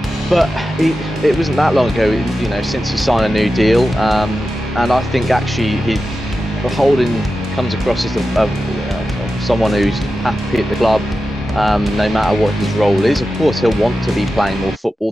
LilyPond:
<<
  \new Staff \with { instrumentName = "Tonewheel organ" } { \time 4/4 \key gis \minor \tempo 4 = 81 <cis' gis' dis''>8 <gis dis' ais'>4~ <gis dis' ais'>16 <cis' gis' dis''>2~ <cis' gis' dis''>16~ | <cis' gis' dis''>16 <b fis' cis''>4 <cis' gis' dis''>2~ <cis' gis' dis''>8.~ | <cis' gis' dis''>8 <gis dis' ais'>4~ <gis dis' ais'>16 <cis' gis' dis''>2~ <cis' gis' dis''>16~ | <cis' gis' dis''>16 <b fis' cis''>4 <cis' gis' dis''>2~ <cis' gis' dis''>8.~ |
<cis' gis' dis''>8 <gis dis' ais'>4~ <gis dis' ais'>16 <cis' gis' dis''>2~ <cis' gis' dis''>16 | }
  \new Staff \with { instrumentName = "Distorted electric guitar" } { \clef bass \time 4/4 \key gis \minor <cis, gis, cis>8 <gis, dis gis>4~ <gis, dis gis>16 <fis, cis fis>8. <b, fis b>8. <cis, gis, cis>8.~ | <cis, gis, cis>16 <b, fis b>4 <cis gis>16 <cis, gis, cis>2~ <cis, gis, cis>8 | <cis, gis, cis>8 <gis, dis gis>4~ <gis, dis gis>16 <fis, cis fis>8. <b, fis b>8. <cis, gis, cis>8.~ | <cis, gis, cis>16 <b, fis b>4 <cis gis>16 <cis, gis, cis>2~ <cis, gis, cis>8 |
<cis, gis, cis>8 <gis, dis gis>4~ <gis, dis gis>16 <fis, cis fis>8. <b, fis b>8. <cis, gis, cis>8. | }
  \new Staff \with { instrumentName = "Distorted electric guitar" } { \clef bass \time 4/4 \key gis \minor <cis, gis, cis>8 <gis, dis gis>4~ <gis, dis gis>16 <fis, cis fis>8. <b, fis b>8. <cis, gis, cis>8.~ | <cis, gis, cis>16 <b, fis b>4 <cis gis>16 <cis, gis, cis>2~ <cis, gis, cis>8 | <cis, gis, cis>8 <gis, dis gis>4~ <gis, dis gis>16 <fis, cis fis>8. <b, fis b>8. <cis, gis, cis>8.~ | <cis, gis, cis>16 <b, fis b>4 <cis gis>16 <cis, gis, cis>2~ <cis, gis, cis>8 |
<cis, gis, cis>8 <gis, dis gis>4~ <gis, dis gis>16 <fis, cis fis>8. <b, fis b>8. <cis, gis, cis>8. | }
  \new Staff \with { instrumentName = "Overdriven electric guitar" } { \clef bass \time 4/4 \key gis \minor r1 | r1 | r1 | r1 |
<cis, gis, cis>8 <gis, dis gis>4~ <gis, dis gis>16 <fis, cis fis>8. <b, fis b>8. <cis, gis, cis>8. | }
  \new Staff \with { instrumentName = "Fingered electric bass" } { \clef bass \time 4/4 \key gis \minor cis,,8 gis,,4~ gis,,16 fis,,8. b,,8. cis,,8.~ | cis,,16 b,,4 cis,16 cis,,2~ cis,,8 | cis,,8 gis,,4~ gis,,16 fis,,8. b,,8. cis,,8.~ | cis,,16 b,,4 cis,16 cis,,2~ cis,,8 |
cis,,8 gis,,4~ gis,,16 fis,,8. b,,8. cis,,8. | }
  \new DrumStaff \with { instrumentName = "Drums" } \drummode { \time 4/4 <cymc bd>8 <bd cymr>8 <cymr sn>8 cymr16 bd16 cymr8 <bd cymr>8 <cymr sn>16 bd16 cymr8 | <bd cymr>16 bd16 cymr8 <cymr sn>16 bd16 <bd cymr>8 cymr8 cymr8 <cymr sn>8 cymr8 | <cymc bd>8 <bd cymr>8 <cymr sn>8 cymr16 bd16 cymr8 <bd cymr>8 <cymr sn>16 bd16 cymr8 | <bd cymr>16 bd16 cymr8 <cymr sn>16 bd16 <bd cymr>8 cymr8 cymr8 bd8 toml16 bd16 |
<cymc bd cymr>8 <bd cymr>16 sn16 <cymr sn>8 cymr16 bd16 cymr8 <bd cymr>8 <cymr sn>16 bd16 cymr8 | }
>>